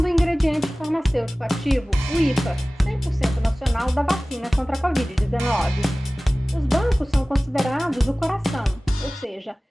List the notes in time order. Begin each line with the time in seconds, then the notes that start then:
0.18 A#1, kick, closed hi-hat
0.40 A#1, kick, closed hi-hat
0.53 snare
0.62 snare, closed hi-hat
0.84 closed hi-hat
1.05 A#1, kick, closed hi-hat
1.28 closed hi-hat
1.50 snare, closed hi-hat
1.71 kick, closed hi-hat
1.93 C2, kick, crash
2.14 C2, closed hi-hat
2.36 snare, closed hi-hat
2.58 closed hi-hat
2.80 C2, kick, closed hi-hat
3.02 closed hi-hat
3.23 snare, closed hi-hat
3.45 kick, closed hi-hat
3.66 D2, kick, closed hi-hat
3.79 snare
3.86 D2, closed hi-hat
4.09 snare, closed hi-hat
4.31 closed hi-hat
4.43 snare
4.53 D2, kick, closed hi-hat
4.75 closed hi-hat
4.95 snare, closed hi-hat
5.18 C2, kick, closed hi-hat
5.40 crash
5.59 C2, closed hi-hat
5.83 snare, closed hi-hat
6.05 closed hi-hat
6.18 snare
6.26 C2, kick, closed hi-hat
6.49 closed hi-hat
6.71 snare, closed hi-hat
6.92 kick, closed hi-hat
7.13 A#1, kick, closed hi-hat
7.36 A#1, kick, closed hi-hat
7.58 snare, closed hi-hat
7.80 closed hi-hat
7.92 snare
8.01 A1, kick, closed hi-hat
8.23 closed hi-hat
8.45 snare, closed hi-hat
8.66 kick, closed hi-hat
8.87 G1, kick, crash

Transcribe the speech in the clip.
do ingrediente farmacêutico ativo, o IFA, 100% nacional da vacina contra a Covid-19. Os bancos são considerados o coração, ou seja,